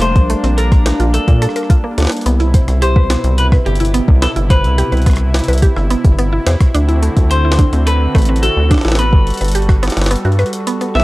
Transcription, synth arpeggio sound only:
0.02 A3
0.30 A3
0.44 C4
0.58 A4
0.86 A3
1.00 F4
1.14 A3
1.42 A4
1.56 A#4
1.70 F4
1.84 A#3
1.98 A3
2.26 B3
2.40 E4
2.54 C5
2.82 G4
2.96 B4
3.10 B3
3.52 B4
3.66 G4
3.80 E4
3.94 B3
4.22 B3
4.36 E4
4.50 C5
4.78 G4
4.92 B4
5.06 B3
5.48 B4
5.62 G4
5.76 E4
5.90 B3
6.18 B3
6.33 E4
6.46 C5
6.74 D4
6.89 E4
7.03 A3
7.45 E4
7.59 D4
7.73 C4
7.87 A3
8.15 A3
8.29 C4
8.43 F#4
8.71 D4
8.85 E4
8.99 B3
9.41 B4
9.55 G4
9.69 F#4
9.83 B3
10.11 B3
10.25 F#4
10.39 B4
10.67 B3
10.81 B3
10.95 B3

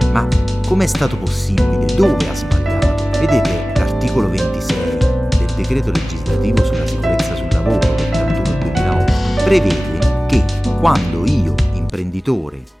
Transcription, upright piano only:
Already playing: A3 B3 D4 A4
0.00 F#3 A3 B3 B4
1.57 F#3 A3 B3 B4
2.03 D4 D5
2.66 E4 E5
2.82 D4 D5
3.13 D4 D5
3.29 E4 E5
3.69 E5
3.75 G3 A3 C4 D4 D5
4.39 C4 C5
4.69 B3 B4
5.01 C4 C5
6.26 G3 B3 C4
6.57 C4 C5
7.03 E4 E5
7.66 D4 D5
7.81 C4 C5
8.12 E4 E5
8.28 E4 E5
8.75 F#4 F#5
9.08 F#3 A3 B3
9.37 D4 D5
10.00 D4 D5
10.65 F#3 A3 B3

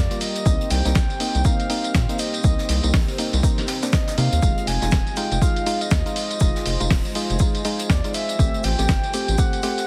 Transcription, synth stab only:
0.11 G3 A#3 F4
0.46 A#3 C4 D#4
0.85 A#3 C4 D#4
1.20 A#3 C4 D#4
1.45 A#3 C4 D#4
1.70 A#3 C4 D#4
2.09 A#3 C4 D#4
2.44 A#3 C4 D#4
2.84 A#3 C4 D#4
3.18 A#3 C4 D#4
3.43 A#3 C4 D#4
3.83 A#3 C4 D4
4.18 A#3 C4 D#4
4.42 G#3 D#4 F4
4.82 G#3 D#4 F4
5.17 G#3 D#4 F4
5.42 G#3 D#4 F4
5.66 G#3 D#4 F4
6.06 G#3 D#4 F4
6.41 G#3 D#4 F4
6.80 G#3 D#4 F4
7.15 G#3 D#4 F4
7.40 G#3 D#4 F4
7.65 G#3 D#4 F4
8.04 G#3 D#4 F4
8.39 A3 C4 G4
8.79 A3 C4 G4
9.13 A3 C4 G4
9.38 A3 C4 G4
9.63 A3 C4 G4

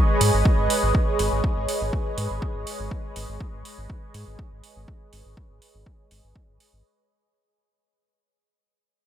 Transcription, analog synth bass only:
0.21 G#2
0.34 G#1
0.58 G#1
0.83 G#1
1.19 G#1
1.32 G#1
1.57 G#1
1.81 G#1
2.18 G#2
2.30 G#1
2.55 G#1
2.80 G#1
3.16 G#1
3.29 G#1
3.53 G#1
3.78 G#1
4.14 G#2
4.27 G#1
4.52 G#1
4.76 G#1
5.13 G#1
5.25 G#1
5.50 G#1
5.75 G#1
6.11 G#1
6.24 G#1
6.48 G#1
6.73 G#1

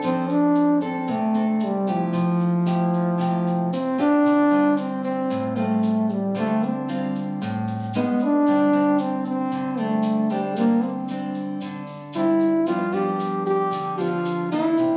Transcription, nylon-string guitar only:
Already playing: C4 D4 A4
0.04 F3
0.81 C4 D4 A4
1.08 C3
1.34 C4 D4 A4
1.87 A3 E4 G4
2.13 F3
2.66 A3 E4 G4
3.18 C3 A3 E4 G4
3.98 C4 F4 G4
4.25 D3
4.51 G3 C4 F4
5.30 A2
5.56 G3 C4 F4
6.35 D3 G3 C4 F4
6.88 G3 C4 F4
7.42 A2
7.95 G#3 C#4 D#4
8.48 D3 G3 C4 D4
8.73 G3 C4 D4
9.52 D3
9.78 G3 C4 D4
10.30 G3 C4 D4
10.57 D3 G3 C4 D4
11.10 G3 C4 D4
11.62 D3
12.15 G3 C4 D4
12.67 G2 F3 B3 D4
12.92 F3 B3 D4
13.71 D3
13.98 F3 B3 D4
14.52 E3 A#3 D4
14.78 C3

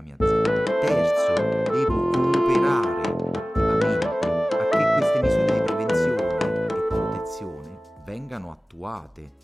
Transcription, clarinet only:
0.21 A4
0.47 B4
0.68 C5
0.90 D5
1.39 C5
1.70 A4
1.90 F4
3.53 A4
3.81 B4
4.02 C5 D5
4.12 C5
4.22 D5
4.50 C5
4.72 E5
5.01 D5
5.23 C5
5.67 A4
5.88 B4
6.17 C5
6.39 B4
6.69 A4
6.90 A4

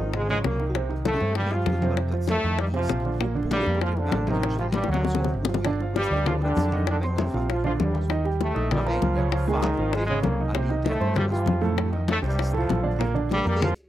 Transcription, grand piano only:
0.00 F3 F4
0.29 C#3 C#4
0.59 D#3 D#4
0.75 C3 C4
0.89 D#3 D#4
1.21 C4 C5
1.52 G3 G4
1.82 C3 C4
2.13 F3 F4
2.44 D#3 D#4
2.74 C3 C4
3.05 D3 D4
3.20 A#2 A#3
3.35 D3 D4
3.67 A#3 A#4
3.98 F3 F4
4.28 C3 C4
4.59 G3 G4
4.88 F#3 F#4
5.20 C3 C4
5.49 F3 F4
5.65 D3 D4 D5
5.81 F3 F4 F5
6.12 D4 D5 D6
6.41 G3 G4 G5
6.73 D#3 D#4 D#5
7.03 C4 C5 C6
7.34 F3 F4 F5
7.64 D3 D4 D5
7.94 G3 G4 G5
8.09 D#3 D#4 D#5
8.25 G3 G4 G5
8.55 D#4 D#5 D#6
8.85 A#3 A#4 A#5
9.16 C#3 C#4 C#5
9.48 G#3 G#4 G#5
9.79 F3 F4 F5
10.09 C#3 C#4 C#5
10.40 D#3 D#4 D#5
10.55 C3 C4 C5
10.69 D#3 D#4 D#5
11.00 C4 C5 C6
11.31 G3 G4 G5
11.61 A2 A3 A4
11.92 D#3 D#4 D#5
12.22 C3 C4 C5
12.53 A2 A3 A4
12.83 D3 D4 D5
12.99 A#2 A#3 A#4
13.14 D3 D4 D5
13.45 A#3 A#4 A#5

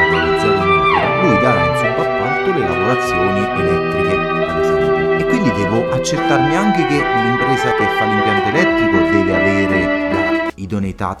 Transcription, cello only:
Already playing: E2
1.02 C3
1.82 B2
2.65 B2
3.53 E2
6.15 E4
6.78 F#4
6.98 G4
7.59 A4
7.78 G4
8.36 F#4
8.55 E4
9.32 D4
10.12 E4

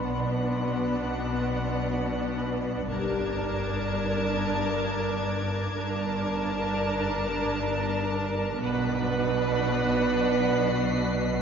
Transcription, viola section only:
0.05 B3 D4
2.91 D4 A#4
5.77 D4 A#4
8.62 D4 B4

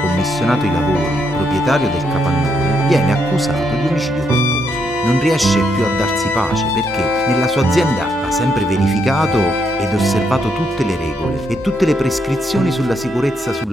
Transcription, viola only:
Already playing: D4
0.17 F4
0.56 D4
0.96 F4
1.33 D4
1.70 F4
2.06 C#4
2.43 E4
2.80 C#4
3.17 D4
3.54 F4
3.92 D4
4.68 F4
5.43 E4
5.79 E4
6.90 E4
7.64 D4
8.01 D4
9.18 E4
9.98 F4
10.39 F4
11.69 E4
13.00 E4

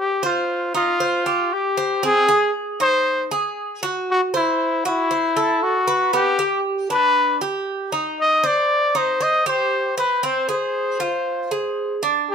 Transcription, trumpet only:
0.00 G4
0.25 F4
0.76 F4
1.53 G4
2.05 G#4
2.81 C5
4.11 F#4
4.36 E4
4.86 E4
5.63 F#4
6.14 G4
6.91 B4
8.20 D#5
8.46 D5
8.97 C5
9.22 D#5
9.48 C5
9.98 B4
10.25 C5
10.50 C5
12.30 G4

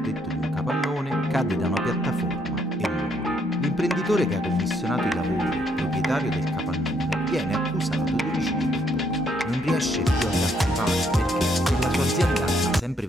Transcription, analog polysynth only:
Already playing: D#3 G#3 A#3 C4 G5
1.10 D#3 G#3 A#3 C4 G#4
1.22 D#3 G#3 A#3 C4 F4
1.49 F3 G#3 A#3 D#4 G4
1.90 F3 G#3 A#3 D#4 G5
3.63 F3 G#3 A#3 D#4 G5
4.04 F3 G#3 A#3 D#4 G5
4.97 F3 G#3 A#3 D#4 G5
5.77 D#3 G#3 A#3 C4 G5
6.18 D#3 G#3 A#3 C4 G5
7.92 D#3 G#3 A#3 C4 G5
8.32 D#3 G#3 A#3 C4 G5
9.68 D#3 G#3 A#3 C4 G#4
9.79 D#3 G#3 A#3 C4 F4
10.06 F3 G#3 A#3 D#4 G5
10.47 F3 G#3 A#3 D#4 G5
12.21 F3 G#3 A#3 D#4 G5
12.62 F3 G#3 A#3 D#4 G5

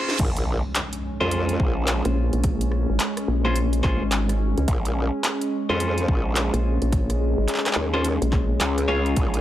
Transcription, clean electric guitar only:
Already playing: C#4 F4 G#4 C5
1.21 C#4 F4 G#4 C5
3.45 C#4 F4 G#4 C5
3.83 C#4 F4 G#4 C5
5.69 C#4 F4 G#4 C5
7.94 C#4 F4 G#4 C5
8.88 C#4 F4 G#4 C#5

